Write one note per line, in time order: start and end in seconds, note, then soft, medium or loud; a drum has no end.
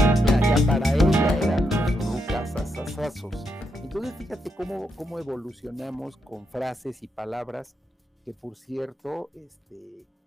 0.00 0.72 A#1 medium
0.00 0.15 D#3 medium
0.00 0.13 F3 medium
0.00 0.57 G#3 medium
0.00 0.13 A#3 medium
0.00 0.57 C4 medium
0.00 0.12 D#4 medium
0.00 0.57 D#4 medium
0.00 0.58 F4 medium
0.00 0.12 G#4 medium
0.13 muted clean electric guitar stroke soft
0.13 closed hi-hat soft
0.26 muted clean electric guitar stroke soft
0.26 kick medium
0.26 closed hi-hat soft
0.26 high conga medium
0.26 shekere soft
0.42 0.54 A#3 medium
0.42 0.54 D#4 medium
0.42 0.54 G#4 medium
0.42 closed hi-hat soft
0.42 claves medium
0.55 0.73 D3 medium
0.55 muted clean electric guitar stroke soft
0.55 closed hi-hat medium
0.55 high conga soft
0.55 shekere medium
0.71 high conga medium
0.85 1.34 D#2 medium
0.85 closed hi-hat soft
0.85 claves medium
0.85 shekere soft
0.99 1.17 D#3 medium
0.99 1.25 G#3 medium
0.99 1.25 C4 medium
0.99 1.26 D#4 medium
0.99 1.26 F4 medium
0.99 muted clean electric guitar stroke soft
0.99 kick medium
0.99 closed hi-hat soft
1.13 1.30 F3 medium
1.13 1.29 A#3 medium
1.13 1.29 D#4 medium
1.13 1.29 G#4 medium
1.13 closed hi-hat medium
1.13 high conga soft
1.13 shekere medium
1.29 1.37 F3 medium
1.29 muted clean electric guitar stroke soft
1.29 kick medium
1.29 closed hi-hat soft
1.29 high conga medium
1.41 1.56 F2 medium
1.41 1.51 G3 medium
1.41 1.76 G#3 medium
1.41 1.76 C4 medium
1.41 1.76 D#4 medium
1.41 1.77 F4 medium
1.41 muted clean electric guitar stroke soft
1.41 closed hi-hat soft
1.41 claves medium
1.41 shekere soft
1.58 1.65 F3 medium
1.58 muted fingered electric bass stroke soft
1.58 kick medium
1.71 1.96 A#1 medium
1.71 1.81 D#3 medium
1.71 1.88 F3 medium
1.71 1.88 A#3 medium
1.71 1.87 D#4 medium
1.71 1.87 G#4 medium
1.71 closed hi-hat medium
1.71 high conga medium
1.71 shekere medium
1.87 2.04 F3 medium
1.87 muted clean electric guitar stroke soft
1.87 kick medium
1.87 closed hi-hat soft
1.87 high conga medium
1.87 claves medium
1.99 2.14 A#1 medium
1.99 2.18 G#3 medium
1.99 2.18 C4 medium
1.99 2.18 D#4 medium
1.99 2.19 F4 medium
1.99 muted clean electric guitar stroke soft
1.99 open hi-hat medium
1.99 shekere soft
2.16 2.27 A#3 soft
2.16 2.28 D#4 soft
2.16 muted clean electric guitar stroke medium
2.28 3.04 D#2 medium
2.28 2.46 D#3 medium
2.28 2.89 G3 medium
2.28 2.45 A#3 medium
2.28 2.88 A#3 medium
2.28 2.89 D4 medium
2.28 2.89 F4 medium
2.28 2.43 G4 medium
2.28 muted clean electric guitar stroke medium
2.28 kick medium
2.28 closed hi-hat medium
2.28 high conga soft
2.28 claves medium
2.28 shekere medium
2.44 muted clean electric guitar stroke soft
2.44 closed hi-hat soft
2.57 muted clean electric guitar stroke soft
2.57 kick medium
2.57 closed hi-hat soft
2.57 high conga medium
2.57 shekere soft
2.75 2.86 D4 soft
2.75 2.87 G4 medium
2.75 closed hi-hat soft
2.75 claves medium
2.87 3.04 D3 medium
2.87 muted clean electric guitar stroke soft
2.87 closed hi-hat medium
2.87 high conga soft
2.87 shekere medium
3.03 closed hi-hat soft
3.03 high conga medium
3.15 3.66 G2 medium
3.15 closed hi-hat soft
3.15 claves medium
3.15 shekere soft
3.32 3.49 D#3 medium
3.32 3.57 G3 medium
3.32 3.57 A#3 medium
3.32 3.58 D4 medium
3.32 3.58 F4 medium
3.32 muted clean electric guitar stroke soft
3.32 kick medium
3.32 closed hi-hat soft
3.46 3.62 A#3 medium
3.46 3.61 D4 medium
3.46 3.60 G4 medium
3.46 closed hi-hat medium
3.46 high conga soft
3.46 shekere medium
3.61 3.69 D3 medium
3.61 muted clean electric guitar stroke soft
3.61 kick medium
3.61 high conga medium
3.72 3.88 A#1 medium
3.72 4.07 G3 medium
3.72 3.84 G3 medium
3.72 4.08 A#3 medium
3.72 4.08 D4 medium
3.72 4.08 F4 medium
3.72 muted clean electric guitar stroke soft
3.72 closed hi-hat medium
3.72 claves medium
3.72 shekere soft
3.91 3.99 D#3 medium
3.91 muted fingered electric bass stroke soft
3.91 kick medium
3.91 closed hi-hat soft
4.03 4.28 D#2 medium
4.03 4.13 D3 medium
4.03 4.19 A#3 medium
4.03 4.18 D4 medium
4.03 4.17 G4 medium
4.03 closed hi-hat medium
4.03 high conga medium
4.03 shekere medium
4.18 4.37 F3 medium
4.18 muted clean electric guitar stroke soft
4.18 kick medium
4.18 closed hi-hat soft
4.18 claves medium
4.31 4.47 D#2 medium
4.31 4.50 G3 medium
4.31 4.50 A#3 medium
4.31 4.51 D4 medium
4.31 4.51 F4 medium
4.31 muted clean electric guitar stroke soft
4.31 closed hi-hat soft
4.31 shekere soft
4.48 4.59 D4 soft
4.48 4.59 G4 medium
4.48 closed hi-hat soft
4.60 5.36 D#2 medium
4.60 4.79 D#3 medium
4.60 5.21 G3 medium
4.60 4.77 A#3 medium
4.60 5.21 A#3 medium
4.60 4.76 D4 medium
4.60 5.21 D4 medium
4.60 5.21 F4 medium
4.60 4.75 G4 medium
4.60 kick medium
4.60 closed hi-hat medium
4.60 high conga soft
4.60 claves medium
4.60 shekere medium
4.79 closed hi-hat soft
4.89 muted clean electric guitar stroke soft
4.89 kick medium
4.89 closed hi-hat soft
4.89 high conga medium
4.89 shekere soft
5.06 5.19 D4 medium
5.06 5.19 G4 medium
5.06 closed hi-hat soft
5.06 claves medium
5.19 5.37 D3 medium
5.19 muted clean electric guitar stroke soft
5.19 closed hi-hat medium
5.19 high conga soft
5.19 shekere medium
5.35 high conga medium
5.49 5.99 G2 medium
5.49 closed hi-hat soft
5.49 claves medium
5.49 shekere soft
5.63 5.83 D#3 medium
5.63 5.88 G3 medium
5.63 5.89 A#3 medium
5.63 5.89 D4 medium
5.63 5.89 F4 medium
5.63 muted clean electric guitar stroke soft
5.63 kick medium
5.63 closed hi-hat soft
5.77 5.94 A#3 medium
5.77 5.94 D4 medium
5.77 5.94 G4 medium
5.77 closed hi-hat medium
5.77 high conga soft
5.77 shekere medium
5.93 6.02 F3 medium
5.93 kick medium
5.93 closed hi-hat soft
5.93 high conga medium
6.05 6.21 A#1 medium
6.05 6.40 G3 medium
6.05 6.17 G3 medium
6.05 6.40 A#3 medium
6.05 6.41 D4 medium
6.05 6.41 G4 medium
6.05 6.22 D5 medium
6.05 muted clean electric guitar stroke soft
6.05 closed hi-hat soft
6.05 claves medium
6.05 shekere soft
6.21 6.30 D#3 medium
6.21 6.34 D#5 medium
6.21 muted fingered electric bass stroke soft
6.21 kick medium
6.21 high conga medium
6.34 6.61 D#2 medium
6.34 6.45 D3 medium
6.34 6.52 A#3 medium
6.34 6.52 D4 medium
6.34 6.51 G4 medium
6.34 6.50 F5 medium
6.34 closed hi-hat medium
6.34 high conga medium
6.34 shekere medium
6.50 6.69 F3 medium
6.50 6.90 G5 medium
6.50 muted clean electric guitar stroke soft
6.50 kick medium
6.50 closed hi-hat soft
6.50 claves medium
6.63 6.78 D#2 medium
6.63 6.82 G3 medium
6.63 6.82 A#3 medium
6.63 6.82 D4 medium
6.63 6.83 F4 medium
6.63 muted clean electric guitar stroke soft
6.63 closed hi-hat soft
6.63 low conga medium
6.63 shekere soft
6.81 6.94 D4 soft
6.81 6.94 G4 medium
6.81 low conga medium